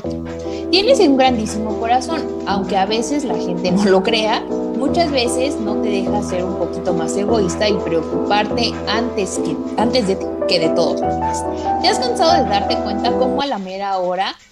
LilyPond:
\new Staff \with { instrumentName = "Upright piano" } { \time 3/4 \key e \minor \tempo 4 = 148 << { r2. | r2. | r2. | r2. |
r2. | r2. | r2. | r2. |
b'4. d''8 e''4 | fis''8 a''4 g''8 fis''4 | \tuplet 3/2 { g''4~ g''16 fis''16 } e''4 b'4 | } \\ { e,4 <e' g'>4 <b e' g'>4 | e,4 <e' g'>4 <b e' g'>4 | b,,4 <dis' a'>4 <b dis' a'>4 | b,,4 <dis' a'>4 <b dis' a'>4 |
e,4 <e' g'>4 <b e' g'>4 | e,4 <e' g'>4 <b e' g'>4 | e,4 <e' a'>4 <c' e' a'>4 | e,4 <e' a'>4 <c' e' a'>4 |
e,4 <e' g'>4 <b e' g'>4 | e,4 <dis' fis'>4 <b dis' fis'>4 | e,4 <b e'>4 <g b e'>4 | } >> }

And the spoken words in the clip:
ti. Tienes un grandísimo corazón, aunque a veces la gente no lo crea, muchas veces no te deja ser un poquito más egoísta y preocuparte antes, que, antes de que de todos los demás. ¿Te has cansado de darte cuenta cómo a la mera hora